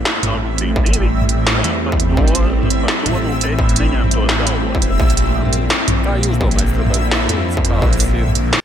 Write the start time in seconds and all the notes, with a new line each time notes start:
Already playing: G3 A3 C4 E4 E5
0.05 snare
0.23 A1, closed hi-hat, mid tom
0.58 closed hi-hat
0.76 kick
0.86 closed hi-hat
0.93 A1, closed hi-hat
1.22 mid tom
1.29 closed hi-hat
1.47 snare
1.64 E2, closed hi-hat
1.92 kick
2.00 closed hi-hat
2.17 A1, kick
2.28 closed hi-hat
2.35 closed hi-hat
2.63 mid tom
2.70 closed hi-hat
2.88 snare
3.06 A1, closed hi-hat, mid tom
3.08 mid tom
3.11 mid tom
3.14 mid tom
3.41 closed hi-hat
3.59 kick
3.69 closed hi-hat
3.76 A1, closed hi-hat
4.04 mid tom
4.11 closed hi-hat
4.29 snare
4.47 closed hi-hat
4.75 kick
4.82 E1, closed hi-hat
5.00 A#1 D3 A#3, kick
5.10 closed hi-hat
5.17 closed hi-hat
5.45 mid tom
5.53 closed hi-hat
5.70 snare
5.88 A#1, closed hi-hat, mid tom
6.23 closed hi-hat
6.41 kick
6.51 closed hi-hat
6.59 A#1, closed hi-hat
6.86 mid tom
6.94 closed hi-hat
7.11 snare
7.29 F2, closed hi-hat
7.57 kick
7.65 closed hi-hat
7.82 A#1 D4, kick
7.93 closed hi-hat
8.00 closed hi-hat
8.28 mid tom
8.35 closed hi-hat
8.53 snare